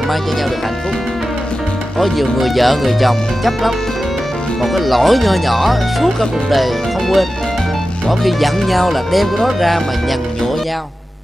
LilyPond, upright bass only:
\new Staff \with { instrumentName = "Upright bass" } { \clef bass \time 4/4 \key bes \major \tempo 4 = 203 g,4. dis,4. c,4~ | c,4. g,4. d,4~ | d,4. a,,4. g,,4~ | g,,4. d,4. c,4~ |
c,4. f,4. bes,,4~ | bes,,4. g,,4. c,4~ | c,4. f,4. bes,,4~ | bes,,4. f,4. g,4~ |
g,4. dis,4. c,4 | }